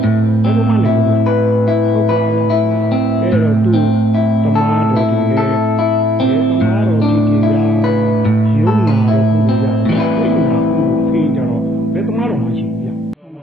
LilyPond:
\new Staff \with { instrumentName = "Clean electric guitar" } { \time 4/4 \key a \minor \tempo 4 = 73 <a, c' e' b'>8 c'8 e'8 b'8 e'8 b'8 e'8 c'8 | a,8 c'8 e'8 a'8 e'8 a'8 e'8 c'8 | a,8 d'8 e'8 b'8 a,8 a'16 b'16 e'8 c'8 | <a, e g c' e' b'>1 | }